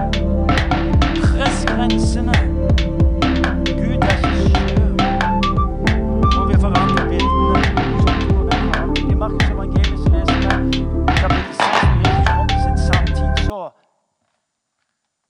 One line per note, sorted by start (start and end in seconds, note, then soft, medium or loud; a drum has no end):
0.00 4.75 D1 medium
0.00 4.73 F3 medium
0.00 11.34 G3 medium
0.00 0.25 A3 medium
0.00 4.79 E4 medium
0.00 11.35 E4 medium
0.00 11.34 C5 medium
0.00 4.73 D5 medium
0.13 closed hi-hat medium
0.49 cross-stick medium
0.58 finger snap loud
0.58 kick medium
0.58 closed hi-hat medium
0.71 cross-stick medium
0.71 closed hi-hat soft
0.90 1.60 D4 medium
0.90 kick loud
1.02 cross-stick medium
1.02 closed hi-hat medium
1.16 closed hi-hat soft
1.24 kick loud
1.46 cross-stick medium
1.46 closed hi-hat medium
1.67 2.43 A3 medium
1.67 finger snap loud
1.90 closed hi-hat medium
2.03 kick medium
2.34 finger snap loud
2.34 kick loud
2.34 closed hi-hat medium
2.70 kick loud
2.78 closed hi-hat medium
3.00 kick loud
3.22 3.96 C4 medium
3.22 cross-stick medium
3.22 closed hi-hat medium
3.36 closed hi-hat soft
3.44 finger snap loud
3.66 closed hi-hat medium
4.02 cross-stick medium
4.10 finger snap loud
4.10 kick medium
4.10 closed hi-hat medium
4.24 cross-stick medium
4.24 closed hi-hat soft
4.39 4.95 G3 medium
4.46 kick loud
4.55 cross-stick medium
4.55 closed hi-hat medium
4.68 closed hi-hat soft
4.76 11.38 D1 medium
4.76 11.34 C4 medium
4.76 11.38 G4 medium
4.76 11.34 A4 medium
4.76 kick loud
4.99 5.19 G5 medium
4.99 cross-stick medium
4.99 closed hi-hat soft
5.21 5.41 A5 medium
5.21 finger snap loud
5.42 5.51 D6 medium
5.42 closed hi-hat soft
5.57 5.62 D6 medium
5.57 kick medium
5.84 6.56 A3 medium
5.84 finger snap loud
5.84 kick loud
5.84 closed hi-hat medium
6.23 6.46 D6 medium
6.23 kick loud
6.31 closed hi-hat medium
6.53 7.27 G3 medium
6.53 kick loud
6.74 6.98 D6 medium
6.74 cross-stick medium
6.74 closed hi-hat soft
6.89 closed hi-hat soft
6.97 finger snap loud
7.16 7.88 C4 medium
7.16 7.55 C6 medium
7.16 closed hi-hat medium
7.55 cross-stick medium
7.63 finger snap loud
7.63 kick medium
7.63 closed hi-hat medium
7.77 cross-stick medium
7.77 closed hi-hat soft
7.99 kick loud
8.07 cross-stick medium
8.07 closed hi-hat medium
8.21 closed hi-hat soft
8.30 kick loud
8.51 cross-stick medium
8.51 closed hi-hat medium
8.73 finger snap medium
8.89 9.58 D4 medium
8.96 closed hi-hat medium
9.10 kick medium
9.40 finger snap loud
9.40 kick medium
9.40 closed hi-hat medium
9.76 kick loud
9.84 closed hi-hat medium
10.06 kick loud
10.13 10.85 E4 medium
10.28 11.02 C4 medium
10.28 cross-stick medium
10.28 closed hi-hat medium
10.42 closed hi-hat soft
10.50 finger snap loud
10.73 closed hi-hat medium
10.94 11.35 E4 medium
11.08 cross-stick medium
11.17 finger snap medium
11.17 kick medium
11.17 closed hi-hat medium
11.30 cross-stick medium
11.30 closed hi-hat soft
11.61 clap medium
11.74 clap loud
11.82 13.50 D1 medium
11.82 13.50 F3 medium
11.82 13.50 G3 medium
11.82 13.50 D4 medium
11.82 13.50 C5 medium
11.82 13.50 E5 medium
11.82 kick loud
11.82 sub drop medium
12.05 12.78 G4 medium
12.05 12.25 G5 medium
12.05 cross-stick medium
12.05 closed hi-hat medium
12.19 kick medium
12.26 12.47 A5 medium
12.26 finger snap loud
12.49 12.72 G5 medium
12.49 closed hi-hat medium
12.93 finger snap loud
12.93 kick loud
12.93 closed hi-hat medium
13.07 closed hi-hat soft
13.37 closed hi-hat medium